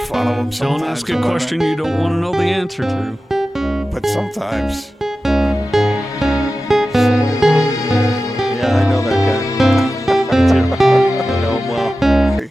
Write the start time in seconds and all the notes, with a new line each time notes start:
0.14 G#2 B3
0.63 D#3 G#4
1.11 G#2 B3
1.60 G#4
1.84 G2 C4
2.33 G2 G4
2.81 G2 C4
3.31 G4
3.54 C#2 C#4
4.04 G#2 G#4
4.52 C#2 C#4
5.01 G#4
5.24 C#2 C#3 G#3 C#4 D#4
5.72 G#2 G#4
6.21 C#2 C#4
6.70 G#4
6.93 G#2 B2 B3 G#4 A#4
7.41 D#3 G#4
7.90 G#2 B3
8.39 G4
8.63 G2 C3 A#3 C4 E4
9.11 G2 G4
9.60 G2 C4
10.08 G4
10.32 F2 C3 G3 C4 F4
10.80 C3 G4
11.28 F2 C4
11.77 G4
12.00 C#2 C#3 G#3 C#4 D#4